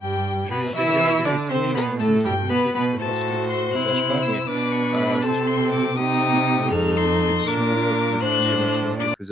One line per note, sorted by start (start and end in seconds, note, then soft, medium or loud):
0.00 0.47 G2 medium
0.00 0.47 G3 medium
0.00 0.47 G4 medium
0.00 0.50 G5 loud
0.50 0.75 B2 medium
0.50 0.58 B3 loud
0.50 0.75 B4 medium
0.50 0.59 B5 medium
0.75 1.25 E3 loud
0.75 1.27 E4 loud
0.75 1.25 E5 loud
0.75 1.27 E6 loud
1.25 1.52 D3 medium
1.25 1.52 D4 medium
1.25 1.34 D5 medium
1.25 1.49 D6 medium
1.49 1.77 C3 medium
1.49 1.74 C4 medium
1.49 1.75 C5 loud
1.49 1.57 C6 loud
1.74 2.02 B2 medium
1.74 1.99 B3 medium
1.74 1.84 B4 loud
1.74 1.82 B5 medium
1.99 2.27 A2 medium
1.99 2.24 A3 loud
1.99 2.25 A4 medium
1.99 2.07 A5 medium
2.24 2.50 G2 medium
2.24 2.32 G3 medium
2.24 2.33 G4 medium
2.24 2.51 G5 loud
2.49 2.59 B2 medium
2.49 2.75 B3 medium
2.49 2.75 B4 loud
2.49 2.74 B5 loud
2.75 3.00 B2 loud
2.75 2.83 B3 loud
2.75 3.00 B4 medium
2.75 2.83 B5 loud
2.99 3.75 A2 medium
2.99 3.77 F#4 medium
2.99 4.45 C5 medium
2.99 3.48 A5 loud
3.49 3.73 C6 loud
3.74 4.48 C3 medium
3.74 4.48 E4 medium
3.74 4.24 F#6 loud
4.22 4.49 E6 loud
4.47 5.24 B2 loud
4.47 5.24 D4 medium
4.47 5.24 B4 medium
4.47 4.73 D6 loud
4.72 4.98 C#6 loud
4.97 5.23 B5 loud
5.21 5.96 C3 loud
5.21 5.97 C4 medium
5.21 5.97 A4 medium
5.21 5.49 A5 loud
5.47 5.72 C6 loud
5.72 5.98 D6 loud
5.96 6.73 C3 loud
5.96 6.68 D#4 medium
5.96 6.73 G4 loud
5.96 6.70 D#6 loud
6.71 7.46 F2 loud
6.71 7.49 D#4 loud
6.71 7.46 A4 loud
6.71 6.98 F6 loud
6.96 7.49 C6 loud
7.47 8.24 A#2 loud
7.47 8.21 D4 medium
7.47 8.23 A#4 loud
7.47 8.22 D6 loud
8.22 9.00 A2 medium
8.22 8.97 D4 medium
8.22 8.98 C5 loud
8.22 8.72 F#6 loud
8.98 9.14 A#2 medium
8.98 9.14 D4 medium
8.98 9.14 D5 medium
8.98 9.14 D6 loud